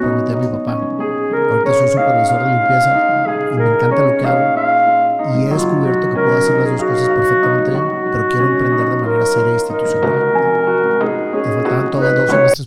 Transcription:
0.00 0.55 B2 medium
0.00 0.37 F#3 medium
0.00 2.47 B3 medium
0.00 0.67 C#4 medium
0.00 0.34 D#4 medium
0.00 0.61 F#4 medium
0.00 1.16 F#4 medium
0.35 1.98 D#4 medium
0.67 1.65 C#4 medium
0.82 0.94 B1 medium
0.98 1.23 A#1 medium
0.98 1.34 G#4 medium
0.98 3.27 G#4 medium
1.31 1.43 C#2 medium
1.31 1.65 A#4 medium
1.64 1.88 F2 medium
1.64 3.91 C#4 medium
1.64 1.99 C#5 medium
1.97 2.82 A#2 medium
1.97 2.94 D#4 medium
1.97 2.28 F5 medium
2.29 2.63 F4 medium
2.29 3.28 F5 medium
2.63 4.55 F4 medium
2.94 4.23 D#4 medium
3.09 3.21 C#2 medium
3.26 3.50 A#1 medium
3.26 3.58 G#4 medium
3.26 5.55 G#4 medium
3.57 3.70 C#2 medium
3.57 3.88 A#4 medium
3.90 4.14 F2 medium
3.90 6.15 C#4 medium
3.90 4.27 C#5 medium
4.22 5.07 A#2 medium
4.22 5.18 D#4 medium
4.22 4.56 F5 medium
4.55 4.86 F4 medium
4.55 5.21 F5 medium
4.87 5.57 F4 medium
5.19 6.46 D#4 medium
5.34 5.47 G#1 medium
5.51 5.75 F#1 medium
5.51 9.41 F#3 medium
5.51 5.86 F4 medium
5.83 5.95 A#1 medium
5.83 6.16 F#4 medium
6.15 6.39 C#2 medium
6.15 8.39 C#4 medium
6.15 6.67 A#4 medium
6.47 7.32 F#2 medium
6.47 7.42 D#4 medium
6.65 6.80 G#4 medium
6.79 7.72 F#4 medium
6.79 7.10 F5 medium
7.11 7.81 F5 medium
7.42 8.72 D#4 medium
7.58 7.71 A#1 medium
7.73 7.98 F#1 medium
7.73 9.10 F#4 medium
7.73 9.01 F#4 medium
8.06 8.19 A#1 medium
8.38 8.63 C#2 medium
8.38 11.29 C#4 medium
8.70 9.58 F#2 medium
8.70 9.69 D#4 medium
9.04 9.37 F4 medium
9.04 9.67 A#4 medium
9.37 10.08 F4 soft
9.70 11.00 D#4 medium
9.70 11.04 A#4 medium
9.85 9.98 A#1 medium
10.02 10.34 C#2 medium
10.02 10.66 F#4 medium
10.02 frame drum medium
10.34 10.71 F2 medium
10.34 11.86 G#5 medium
10.67 11.64 F#4 medium
10.83 11.08 G#1 medium
11.00 11.96 D#4 medium
11.00 11.34 G#4 medium
11.00 frame drum soft
11.33 12.54 C#4 medium
11.33 11.94 G#4 medium
11.33 frame drum soft
11.65 12.28 F#4 medium
11.65 frame drum soft
11.80 12.05 A#1 medium
11.96 12.54 D#4 medium
11.96 12.28 B4 medium
12.11 12.24 C#2 medium
12.28 12.40 C#2 medium
12.28 12.54 F#4 medium
12.28 12.54 C#5 medium
12.28 frame drum medium

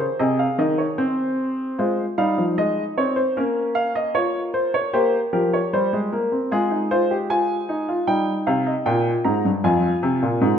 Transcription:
0.00 0.20 C5 medium
0.19 0.44 C3 medium
0.19 1.74 G#4 medium
0.19 0.39 D#5 medium
0.39 0.59 F5 medium
0.58 0.83 D#3 medium
0.58 0.79 D#5 medium
0.78 0.98 C#5 medium
0.98 1.76 C4 medium
0.98 1.76 C5 medium
1.79 2.03 G#3 medium
1.79 2.03 F4 medium
1.79 2.03 C5 medium
2.18 2.37 G3 medium
2.18 3.33 D#4 medium
2.18 2.43 F5 medium
2.38 2.57 F3 medium
2.58 2.82 G#3 medium
2.58 2.82 D#5 medium
2.98 3.22 C4 medium
2.98 3.17 C#5 medium
3.16 3.36 C5 medium
3.37 4.91 A#3 medium
3.37 4.13 C#4 medium
3.37 3.61 A#4 medium
3.75 3.95 F5 medium
3.96 4.15 D#5 medium
4.15 4.92 F4 medium
4.15 4.40 C#5 medium
4.54 4.74 C5 medium
4.74 4.94 C#5 medium
4.93 5.19 A#3 medium
4.93 5.18 G4 medium
4.93 5.18 C5 medium
5.33 5.58 F3 medium
5.33 6.48 G4 medium
5.33 5.53 A#4 medium
5.53 5.73 C#5 medium
5.73 5.92 G3 medium
5.73 5.98 C5 medium
5.93 6.12 G#3 medium
6.12 6.32 A#3 medium
6.12 6.37 A#4 medium
6.32 6.51 C4 medium
6.51 8.05 G#3 medium
6.51 6.71 F4 medium
6.51 6.76 G#4 loud
6.71 6.90 D#4 medium
6.91 7.10 F4 medium
6.91 7.15 C5 loud
7.11 7.30 G4 medium
7.30 7.54 F4 medium
7.30 8.06 G#5 medium
7.69 7.88 D#4 medium
7.89 8.08 F4 medium
8.07 8.32 G3 medium
8.07 9.61 D#4 medium
8.07 8.32 G5 medium
8.47 8.72 C3 loud
8.47 8.66 F5 medium
8.67 8.86 D#5 medium
8.86 9.11 A#2 medium
8.86 9.11 G5 medium
9.24 9.45 G#2 medium
9.24 9.49 A#5 medium
9.45 9.64 G2 medium
9.64 9.89 F2 medium
9.64 10.58 F4 medium
9.64 10.58 G#5 medium
10.03 10.22 C3 loud
10.22 10.42 A#2 medium
10.41 10.58 G#2 medium

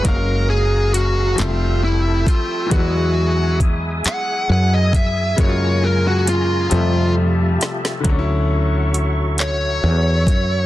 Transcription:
0.00 1.37 F#3 medium
0.00 1.35 G#4 medium
0.04 1.35 F#1 medium
0.04 1.38 G#3 medium
0.04 1.39 A#3 medium
0.04 1.39 C#4 medium
0.04 1.38 F#4 medium
0.04 0.49 A#4 medium
0.04 1.37 F5 medium
0.04 1.37 A#5 medium
0.04 kick loud
0.04 closed hi-hat medium
0.08 1.40 F5 medium
0.50 0.91 G#4 medium
0.94 1.39 F#4 medium
0.94 closed hi-hat medium
1.36 2.24 F1 medium
1.36 2.70 F3 medium
1.36 2.71 G3 medium
1.36 2.72 A3 medium
1.36 1.84 F4 medium
1.36 2.71 A4 medium
1.36 2.70 E5 medium
1.36 2.70 G5 medium
1.36 2.71 E6 medium
1.36 closed hi-hat medium
1.40 2.73 C4 medium
1.40 2.73 E5 medium
1.40 clap loud
1.84 2.28 E4 medium
2.27 2.69 F4 medium
2.27 kick medium
2.27 closed hi-hat medium
2.66 5.32 E3 medium
2.66 5.33 F#3 medium
2.71 4.01 E2 loud
2.71 5.35 G#3 medium
2.71 3.57 F#4 medium
2.71 6.67 G#4 medium
2.71 5.36 E5 medium
2.71 6.68 G#5 medium
2.71 5.36 D#6 medium
2.71 kick loud
2.71 closed hi-hat medium
2.75 5.36 B3 medium
2.75 5.38 E4 medium
3.60 kick medium
3.60 closed hi-hat medium
4.04 4.48 F#5 loud
4.04 muted fretless electric bass stroke soft
4.04 clap loud
4.04 closed hi-hat medium
4.49 5.34 F#2 medium
4.49 4.74 F#5 loud
4.74 4.95 D#5 medium
4.93 5.36 E5 loud
4.93 kick loud
4.93 closed hi-hat medium
5.36 6.68 F#2 loud
5.36 6.71 C#3 medium
5.36 6.71 F#3 medium
5.36 6.72 G#3 medium
5.36 8.02 F4 medium
5.36 6.70 A#5 medium
5.36 kick loud
5.36 closed hi-hat medium
5.40 6.73 A#3 medium
5.40 5.47 E4 medium
5.40 5.85 C#5 medium
5.49 6.77 F4 medium
5.84 6.04 A#4 medium
6.07 6.28 F#4 medium
6.27 7.13 F4 medium
6.27 closed hi-hat medium
6.70 7.57 F2 loud
6.70 8.04 C3 medium
6.70 8.05 F3 medium
6.70 8.06 G3 medium
6.70 8.04 G4 medium
6.70 8.04 E5 medium
6.70 8.04 A5 medium
6.70 closed hi-hat medium
6.74 8.05 A3 medium
6.74 8.07 E5 medium
7.61 snare loud
7.61 closed hi-hat medium
7.85 snare medium
8.00 10.65 D3 medium
8.00 10.66 F#3 medium
8.05 9.79 D2 medium
8.05 10.66 A3 medium
8.05 10.66 F#4 medium
8.05 10.66 C#5 medium
8.05 10.66 E5 medium
8.05 10.66 C#6 medium
8.05 kick loud
8.05 closed hi-hat medium
8.09 10.66 C#4 medium
8.09 8.15 D4 medium
8.19 10.66 E4 medium
8.94 closed hi-hat medium
9.38 10.66 C#5 medium
9.38 clap loud
9.38 closed hi-hat medium
9.84 10.27 E2 medium
10.27 10.66 F#2 medium
10.27 kick medium
10.27 closed hi-hat medium

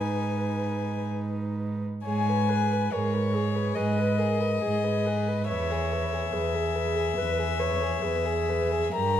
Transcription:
0.00 1.80 G#2 soft
0.00 1.80 D#4 soft
0.00 1.84 B4 soft
0.00 1.07 G#5 medium
2.05 2.83 G#2 medium
2.05 2.31 G#4 soft
2.05 2.51 C#5 soft
2.05 2.94 G#5 medium
2.29 2.50 B4 soft
2.49 2.74 G#4 soft
2.49 2.95 B4 soft
2.73 2.92 B4 soft
2.92 3.68 G#2 medium
2.92 3.15 G#4 soft
2.92 3.37 A#4 soft
2.92 3.77 C#5 medium
3.14 3.36 B4 soft
3.34 3.57 G#4 soft
3.34 3.78 G#4 soft
3.55 3.76 B4 soft
3.75 4.53 G#2 soft
3.75 4.00 G#4 soft
3.75 4.21 B4 soft
3.75 5.48 D#5 medium
3.98 4.20 B4 soft
4.19 4.42 G#4 soft
4.19 4.63 A#4 soft
4.40 4.61 B4 soft
4.62 5.40 G#2 soft
4.62 5.07 G#4 soft
4.62 4.85 G#4 soft
4.84 5.07 B4 soft
5.06 5.29 G#4 soft
5.06 5.48 B4 medium
5.27 5.48 B4 soft
5.48 6.24 E2 medium
5.48 5.72 B4 soft
5.48 6.35 C#5 medium
5.48 8.90 E5 medium
5.71 5.94 G#4 soft
5.93 6.15 B4 soft
6.13 6.34 G#4 soft
6.33 7.08 E2 soft
6.33 7.20 G#4 medium
6.33 6.56 B4 soft
6.55 6.77 G#4 soft
6.75 6.97 B4 soft
6.95 7.17 G#4 soft
7.17 7.92 E2 medium
7.17 7.39 B4 soft
7.17 7.61 B4 soft
7.38 7.61 G#4 soft
7.59 7.83 B4 soft
7.59 8.04 C#5 medium
7.82 8.03 G#4 soft
8.02 8.84 E2 soft
8.02 8.94 G#4 medium
8.02 8.27 B4 soft
8.25 8.51 G#4 soft
8.49 8.73 B4 soft
8.71 8.94 G#4 soft
8.94 9.20 G2 medium
8.94 9.20 G4 soft
8.94 9.20 A#4 medium
8.94 9.20 A#5 medium

